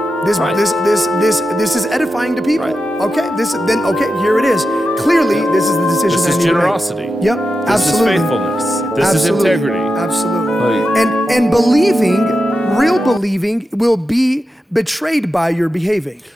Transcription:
Already playing: F2 E4 F4 A4 A5
0.10 A#4 A#5
0.30 F4 A4 A5
1.13 D4
1.54 E4
1.93 F2 C4 F4
2.73 D4 G4 G5
3.13 A4 A5
3.52 G2 F4 A#4 A#5
3.91 C5 C6
4.29 A2 C4 G4
4.68 E4
4.86 D5 D6
5.04 D4 F4 C5 C6
5.84 C4 E4
6.61 G#2
6.99 B3 C#4
7.34 G#2 F4 F5
7.75 B3 C#4 F#4 F#5
8.14 G#2 G#4 G#5
8.53 B3 C#4 A4 A5
8.91 A2 A3 C#4
9.29 A3 C#4
9.68 A2 G#4 G#5
10.08 A3 C#4 A4 A5
10.47 A2 B4 B5
10.85 A3 C#4 C#5 C#6
11.27 D3 A3 B3
12.07 C#3 E4 E5
12.50 F#4 F#5
12.95 B2 G3 B3 G4 G5
13.03 A5
13.13 G5

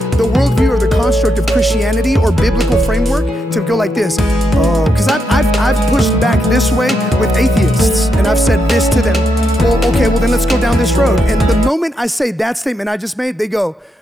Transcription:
Already playing: B2 F#3 D#4 F#4 G#4 B4
0.01 closed hi-hat
0.12 B1, kick, closed hi-hat
0.24 closed hi-hat
0.35 B2 G#4, kick
0.46 closed hi-hat
0.56 A1 A3 A4 C#5 E5, kick, closed hi-hat
0.80 closed hi-hat
0.90 A1 A3 A4 C#5 D#5 E5, kick, closed hi-hat
1.03 C#5, closed hi-hat
1.24 A3 A4 C#5 E5, closed hi-hat
1.36 closed hi-hat
1.48 C#5, snare, closed hi-hat
1.59 closed hi-hat
1.69 A3 A4 C#5 E5, closed hi-hat
1.82 closed hi-hat
1.93 closed hi-hat
2.04 closed hi-hat
2.15 E2 A4, kick
2.27 closed hi-hat
2.36 E1 E3 E4 G#4 B4, kick, closed hi-hat
2.61 G#1, snare, closed hi-hat
2.70 E1 E3 E4 G#4 B4 C#5, kick, closed hi-hat
2.83 B4, closed hi-hat
2.94 closed hi-hat
3.06 open hi-hat
3.17 B1, closed hi-hat
3.28 G#4
3.49 E3 E4 G#4 B4
3.73 F#4
3.96 G#4
4.17 G#1 G#3 G#4 B4 D#5 G#5 D#6, kick, closed hi-hat, crash
4.30 closed hi-hat
4.41 closed hi-hat
4.51 G#1 G#3 C#4 G#4 B4 D#5, kick, closed hi-hat
4.64 B3, closed hi-hat
4.75 closed hi-hat
4.84 G#2 G#3 G#4 B4 D#5, kick
5.09 B3, snare, closed hi-hat
5.20 closed hi-hat
5.29 G#1 G#3 G#4 B4 D#5, kick, closed hi-hat
5.43 closed hi-hat
5.54 snare, closed hi-hat
5.65 closed hi-hat
5.76 G#3, closed hi-hat
5.82 closed hi-hat
5.88 closed hi-hat
5.93 closed hi-hat
5.97 B1 B2 F#3 A3 D#4 B4 D#5 F#5, kick, closed hi-hat
6.10 closed hi-hat
6.22 F#3, closed hi-hat
6.31 B1 B2 F#3 B3 D#4 B4, kick, closed hi-hat
6.44 A3, closed hi-hat
6.55 closed hi-hat
6.67 open hi-hat
6.89 G#3, snare, closed hi-hat
7.00 closed hi-hat
7.10 B1 B2 F#3 D#4 B4, kick, closed hi-hat
7.23 closed hi-hat
7.34 closed hi-hat
7.46 closed hi-hat
7.57 B2 G#3, kick, closed hi-hat
7.62 closed hi-hat
7.68 closed hi-hat
7.74 A3, closed hi-hat
7.79 A1 A3 A4 C#5 E5 A5 E6, kick, closed hi-hat
7.91 closed hi-hat
8.02 closed hi-hat
8.12 A1 A3 D#4 A4 C#5 E5, kick, closed hi-hat
8.24 C#4, closed hi-hat
8.36 closed hi-hat
8.45 A1 A3 A4 C#5 E5, kick
8.70 E2 C#4, snare, closed hi-hat
8.81 A1, closed hi-hat
8.90 C#2 A3 A4 C#5 E5, kick, closed hi-hat
9.03 closed hi-hat
9.15 snare, closed hi-hat
9.26 closed hi-hat
9.37 A3, closed hi-hat
9.43 closed hi-hat
9.49 closed hi-hat
9.54 E3, closed hi-hat
9.59 E1 B3 E4 G#4 B4 G#5, kick, closed hi-hat
9.71 closed hi-hat
9.82 G#1, snare, closed hi-hat
9.92 E1 E3 C#4 E4 G#4 B4, kick, closed hi-hat
10.05 B3, closed hi-hat
10.16 closed hi-hat
10.28 open hi-hat
10.50 B1 G#3, snare, closed hi-hat
10.61 E1, closed hi-hat
10.71 B1 E3 E4 G#4 B4, kick, closed hi-hat
10.84 closed hi-hat
10.95 F#3, closed hi-hat
11.06 closed hi-hat
11.18 E1 G#3, kick, closed hi-hat
11.29 closed hi-hat
11.39 G#1 G#3 G#4 B4 D#5 D#6, kick, closed hi-hat
11.52 closed hi-hat
11.63 closed hi-hat

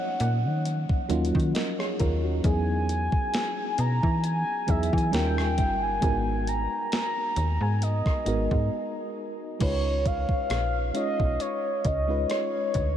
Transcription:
Already playing: F3 F#3 A#3 C#4 D#4 F#5
0.20 A#2, closed hi-hat
0.45 D#3
0.65 closed hi-hat
0.89 kick
1.09 D#2 F#3 A#3 C#4 D#4 F4, closed hi-hat
1.25 closed hi-hat
1.35 D#3, kick
1.40 closed hi-hat
1.55 A#4 D#5, snare, closed hi-hat
1.79 G#4 C#5, cross-stick
1.99 D#2 F4 A#4, kick, closed hi-hat
2.24 C#4 F#4
2.43 E2 F#3 B3 D#4 E4 G#4 G#5, kick, closed hi-hat
2.89 closed hi-hat
3.12 kick
3.34 snare, closed hi-hat
3.78 B2 A#5, closed hi-hat
4.03 E3, kick
4.24 G#5, closed hi-hat
4.67 E2 F#3 B3 D#4 E4 G#4 E5, kick, closed hi-hat
4.83 closed hi-hat
4.93 E3 G#5, kick
4.98 closed hi-hat
5.11 D#2 G3 C#4 D#4 F4 A#4 G5, snare, closed hi-hat
5.38 cross-stick
5.58 G1, kick, closed hi-hat
5.83 G#5
6.01 G#1 G#3 B3 D#4 F#4 A#4, kick, closed hi-hat
6.47 A#5, closed hi-hat
6.92 A#5, snare, closed hi-hat
7.36 D#2, closed hi-hat
7.61 G#2 G#5
7.82 D#5, closed hi-hat
8.06 kick, cross-stick
8.25 G#1 G#3 B3 D#4 F#4 A#4, closed hi-hat
8.51 G#2, kick
9.59 C#2 G#3 C#4 D#4 F4 B4 C#5, kick, closed hi-hat, crash
10.06 F5, kick, closed hi-hat
10.29 A#1, kick
10.50 A#1, cross-stick, closed hi-hat
10.94 G#3 C#4 D#4 F4 C#5 D#5, closed hi-hat
11.20 B1, kick
11.40 C#5, closed hi-hat
11.85 C#2 D#5, kick, closed hi-hat
12.07 G#3 C#4 D#4 F4 B4
12.30 C#5, cross-stick, closed hi-hat
12.74 D2, kick, closed hi-hat

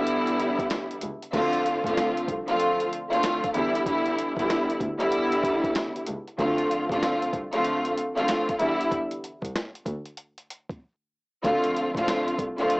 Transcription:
Already playing: D3 E3 G3 B3 E4
0.07 closed hi-hat
0.27 closed hi-hat
0.40 closed hi-hat
0.59 kick, closed hi-hat
0.70 snare, closed hi-hat
0.91 closed hi-hat
1.01 C#2, closed hi-hat
1.23 closed hi-hat
1.33 D2 D3 F3 A3 C4 F4, kick, closed hi-hat, crash
1.53 closed hi-hat
1.66 closed hi-hat
1.84 A1 D3 F3 A3 C4 F4, kick, closed hi-hat
1.97 snare, closed hi-hat
2.17 closed hi-hat
2.28 C2, kick, closed hi-hat
2.47 D3 F3 A3 C4 F4, closed hi-hat
2.59 closed hi-hat
2.80 closed hi-hat
2.93 closed hi-hat
3.10 D3 F3 A3 C4 F4, closed hi-hat
3.23 snare, closed hi-hat
3.44 kick, closed hi-hat
3.54 E2 D3 E3 G3 B3 E4, closed hi-hat
3.75 closed hi-hat
3.86 D3 E3 G3 B3 E4, kick, closed hi-hat
4.06 closed hi-hat
4.18 closed hi-hat
4.37 C2 D3 E3 G3 B3 E4, kick, closed hi-hat
4.50 snare, closed hi-hat
4.70 closed hi-hat
4.81 D2, kick, closed hi-hat
4.99 D3 E3 G3 B3 E4, closed hi-hat
5.12 closed hi-hat
5.32 closed hi-hat
5.43 kick, closed hi-hat
5.64 kick, closed hi-hat
5.75 snare, closed hi-hat
5.96 closed hi-hat
6.07 C#2, closed hi-hat
6.28 closed hi-hat
6.38 D2 D3 F3 A3 C4 F4, kick, closed hi-hat
6.58 closed hi-hat
6.71 closed hi-hat
6.89 A1 D3 F3 A3 C4 F4, kick, closed hi-hat
7.03 snare, closed hi-hat
7.22 closed hi-hat
7.33 C2, kick, closed hi-hat
7.53 D3 F3 A3 C4 F4, closed hi-hat
7.64 closed hi-hat
7.85 closed hi-hat
7.97 closed hi-hat
8.16 D3 F3 A3 C4 F4, closed hi-hat
8.28 snare, closed hi-hat
8.49 kick, closed hi-hat
8.59 E2 D3 E3 G3 B3 E4, closed hi-hat
8.81 closed hi-hat
8.91 kick, closed hi-hat
9.11 closed hi-hat
9.24 closed hi-hat
9.42 C2, kick, closed hi-hat
9.55 snare, closed hi-hat
9.75 closed hi-hat
9.86 D2, kick, closed hi-hat
10.06 closed hi-hat
10.17 closed hi-hat
10.38 closed hi-hat
10.50 closed hi-hat
10.70 kick, closed hi-hat
11.43 D2 D3 F3 A3 C4 F4, kick, closed hi-hat
11.64 closed hi-hat
11.76 closed hi-hat
11.95 A1 D3 F3 A3 C4 F4, kick, closed hi-hat
12.08 snare, closed hi-hat
12.28 closed hi-hat
12.38 C2, kick, closed hi-hat
12.58 D3 F3 A3 C4 F4, closed hi-hat
12.70 closed hi-hat

